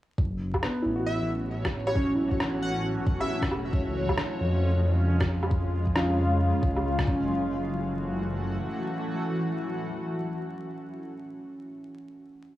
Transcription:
0.18 detuned saw bass F#1, ambient pad E3 A3 F#4, synth texture C#4 C#5, kick
0.54 kick, low woodblock
0.63 upright piano B3, cross-stick
0.82 detuned saw bass A1, upright piano E4
0.95 upright piano F#4
1.06 digital synth lead E5
1.21 detuned saw bass A1
1.65 kick, cross-stick, low woodblock
1.87 digital synth lead C#5, low woodblock
1.96 upright piano C#4, kick
2.15 upright piano E4
2.28 upright piano F#4, kick
2.40 cross-stick
2.62 detuned saw bass A1, digital synth lead F#5
3.06 kick
3.20 digital synth lead E5, low woodblock
3.42 kick, cross-stick
3.51 detuned saw bass E1, low woodblock
3.73 detuned saw bass C#2, ambient pad C#3 G#3 F4, kick
4.09 kick, low woodblock
4.18 cross-stick
4.41 detuned saw bass F2
4.76 detuned saw bass F2
5.20 kick, cross-stick, low woodblock
5.43 low woodblock
5.51 kick
5.87 kick
5.96 upright piano C#4 F4, cross-stick
6.18 detuned saw bass F2
6.63 detuned saw bass C#2, kick
6.76 low woodblock
6.99 kick, cross-stick
7.07 detuned saw bass F#1, ambient pad E3 A3 F#4, upright piano C#4, kick

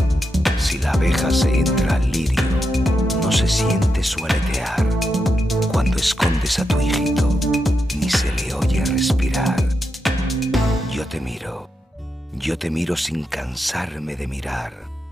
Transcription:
0.10 analog synth bass D2, maracas
0.22 open hi-hat, claves, maracas
0.34 analog synth bass D2, closed hi-hat, low conga, maracas
0.46 kick, clap, closed hi-hat, maracas
0.58 analog synth bass D2, maracas
0.70 open hi-hat, claves, maracas
0.82 analog synth bass D2, closed hi-hat, maracas
0.94 analog polysynth C3 G3 C4, kick, closed hi-hat, maracas
1.06 analog synth bass C2, low conga, claves, maracas
1.18 open hi-hat, maracas
1.30 analog synth bass C2, closed hi-hat, maracas
1.42 kick, closed hi-hat, maracas
1.54 analog synth bass C2, claves, maracas
1.66 analog polysynth C3 G3 C4, open hi-hat, maracas
1.78 analog synth bass G1, closed hi-hat, low conga, maracas
1.89 kick, closed hi-hat, claves, maracas
2.02 analog synth bass C2, maracas
2.14 open hi-hat, maracas
2.26 analog synth bass C2, closed hi-hat, maracas
2.38 analog polysynth C3 G3 C4, kick, clap, closed hi-hat, claves, maracas
2.50 analog synth bass C2, analog polysynth C3 G3 C4, low conga, maracas
2.62 open hi-hat, maracas
2.74 analog synth bass C2, closed hi-hat, claves, maracas
2.86 analog polysynth A2 E3 A3, kick, closed hi-hat, claves, maracas
2.98 low conga, maracas
3.10 open hi-hat, maracas
3.22 closed hi-hat, maracas
3.34 kick, closed hi-hat, claves, maracas
3.46 maracas
3.58 analog polysynth A2 E3 A3, open hi-hat, maracas
3.70 closed hi-hat, low conga, claves, maracas
3.82 kick, closed hi-hat, maracas
3.95 maracas
4.06 open hi-hat, maracas
4.18 closed hi-hat, claves, maracas
4.30 kick, clap, closed hi-hat, maracas
4.42 low conga, maracas
4.54 open hi-hat, claves, maracas
4.66 closed hi-hat, maracas
4.78 analog polysynth A2 E3 A3, kick, closed hi-hat, maracas
4.91 maracas
5.02 open hi-hat, claves, maracas
5.14 closed hi-hat, low conga, maracas
5.26 kick, closed hi-hat, maracas
5.38 claves, maracas
5.50 analog polysynth A2 E3 A3, open hi-hat, maracas
5.62 closed hi-hat, maracas
5.74 kick, closed hi-hat, maracas
5.86 low conga, claves, maracas
5.98 open hi-hat, maracas
6.10 closed hi-hat, maracas
6.22 kick, clap, closed hi-hat, claves, maracas
6.34 maracas
6.46 open hi-hat, maracas
6.58 closed hi-hat, low conga, maracas
6.70 analog polysynth D3 A3 D4, kick, closed hi-hat, claves, maracas
6.82 maracas
6.93 open hi-hat, maracas
7.06 closed hi-hat, claves, maracas
7.18 kick, closed hi-hat, maracas
7.30 low conga, maracas
7.42 analog polysynth D3 A3 D4, open hi-hat, maracas
7.53 closed hi-hat, claves, maracas
7.66 kick, closed hi-hat, maracas
7.79 maracas
7.90 open hi-hat, claves, maracas
8.02 closed hi-hat, low conga, maracas
8.14 kick, clap, closed hi-hat, maracas
8.26 maracas
8.38 open hi-hat, claves, maracas
8.50 closed hi-hat, maracas
8.62 analog polysynth C3 G3 C4, kick, closed hi-hat, maracas
8.74 low conga, claves, maracas
8.85 open hi-hat, maracas
8.98 closed hi-hat, maracas
9.10 kick, closed hi-hat, maracas
9.22 claves, maracas
9.34 analog polysynth C3 G3 C4, open hi-hat, maracas
9.46 closed hi-hat, low conga, maracas
9.58 kick, closed hi-hat, claves, maracas
9.70 maracas
9.82 open hi-hat, maracas
9.94 closed hi-hat, maracas
10.06 analog polysynth C3 G3 C4, kick, clap, closed hi-hat, claves, maracas
10.18 analog polysynth C3 G3 C4, low conga, maracas
10.30 open hi-hat, maracas
10.42 closed hi-hat, claves, maracas
10.54 analog synth bass A1, analog polysynth A2 E3 A3, snare, crash

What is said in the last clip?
Si la abeja se entra al lirio, no se siente su aletear. Cuando escondes a tu hijito, ni se le oye respirar. Yo te miro, yo te miro sin cansarme de mirar,